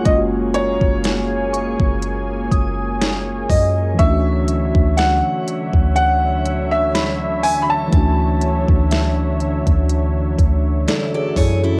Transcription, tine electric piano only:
0.01 G#3 F4
0.06 A#3 C#4
0.11 F4
0.17 F#4
3.94 E3 A3
3.99 C#4 D4
4.04 E4
4.11 F#4
7.88 E3 A3
7.93 C#4 D4
7.98 F#4
10.88 A4 D5
11.14 G#4 C#5
11.37 E4 A4
11.64 C#4 F#4

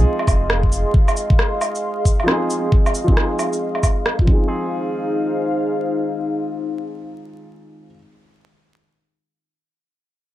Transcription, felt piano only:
Already playing: F3 C4 D#4 G#4
2.24 F3 C4
2.29 D#4 G#4
3.04 F3 C4
3.10 D#4 G#4
4.21 F3
4.25 C4 D#4
4.33 G#4

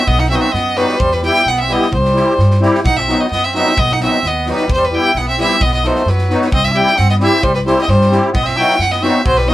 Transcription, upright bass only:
0.07 B1
0.53 F#2
1.00 E2
1.45 B1
1.92 C2
2.38 G2
2.84 B1
3.31 F#2
3.77 B1
4.23 D#2
4.68 E2
5.14 B1
5.60 B1
6.05 F#2
6.52 C2
6.99 G2
7.43 C2
7.88 G2
8.34 B1
8.79 F#2
9.26 B1

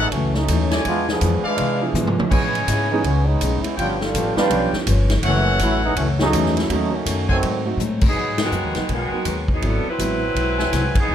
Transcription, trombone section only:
Already playing: E3 G#3 B3 D#4
0.11 E3 F#3 A3 C#4
0.35 F#3 A3 C#4 D#4
0.72 F#3 A3 C#4 E4
0.86 G#3 B3 D4 F4
1.10 F3 B3 D4 G#4
1.47 G#3 D4 F4 B4
2.29 E3 G#3 B3 C#4
2.69 G#3 B3 C#4 E4
2.91 G#3 B3 C#4 D#4
3.04 E3 G#3 B3 C#4
3.26 G#3 B3 C#4 D#4
3.63 G#3 B3 C#4 E4
3.78 G3 B3 D4 F4
4.00 G3 D4 F4 A4
4.37 G3 D4 F4 B4
5.26 E3 F#3 A3 C#4
5.62 F#3 A3 C#4 E4
5.83 E3 G#3 B3 D#4
5.97 E3 F#3 A3 C#4
6.21 F#3 A3 C#4 D#4
6.57 F#3 A3 C#4 E4
6.70 F#3 A3 C#4 D#4
6.93 D#3 F#3 A3 C#4
7.30 D#3 F#3 A3 C4

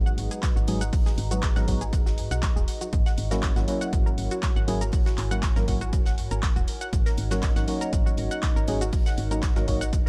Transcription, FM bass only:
Already playing: G#1
0.18 G#1
0.56 G#1
0.68 G#1
1.18 G#1
1.56 G#1
1.93 F#1
2.18 G#2
2.31 B1
2.56 D#1
2.93 G#1
3.18 G#1
3.56 G#1
3.93 G#1
4.18 G#1
4.56 G#1
4.68 G#1
5.18 G#1
5.56 G#1
5.93 F#1
6.18 G#2
6.31 G#1
6.56 D#1
6.93 G#1
7.18 G#1
7.56 G#1
7.93 G#1
8.18 G#1
8.56 G#1
8.68 G#1
9.18 G#1
9.56 G#1
9.93 F#1

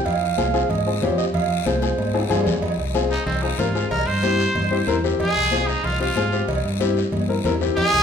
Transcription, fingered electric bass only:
0.05 F2
0.38 C2
0.70 G#2
1.02 F2
1.34 F2
1.66 C2
1.98 G#2
2.30 G2
2.46 F2
2.63 F2
2.78 C2
3.26 C2
3.59 G#2
3.91 C2
4.07 G2
4.56 G2
4.87 E2
5.20 F2
5.36 C2
5.84 C2
6.16 G#2
6.48 C2
6.64 G2
7.13 G2
7.44 E2
7.77 F2
7.93 C2

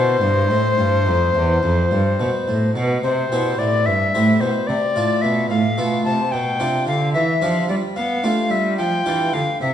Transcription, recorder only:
Already playing: C5
3.03 C5
3.59 D5
3.86 E5
4.41 C5
4.67 D5
5.22 E5
5.50 F5
6.05 A5
6.32 G5
6.88 F5
7.13 E5
7.69 D5
7.96 F5
8.51 E5
8.77 G5
9.34 F5
9.61 E5

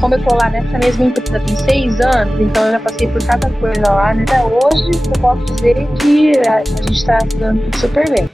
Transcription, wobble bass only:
Already playing: D1
1.26 F1
2.99 C2
3.42 D1
4.71 F1
6.66 D1
6.87 D1
8.17 F1

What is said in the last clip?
Como eu tô lá nessa mesma empresa tem seis anos, então eu já passei por cada coisa lá, né? Hoje eu posso dizer que a, a gente tá se dando super bem.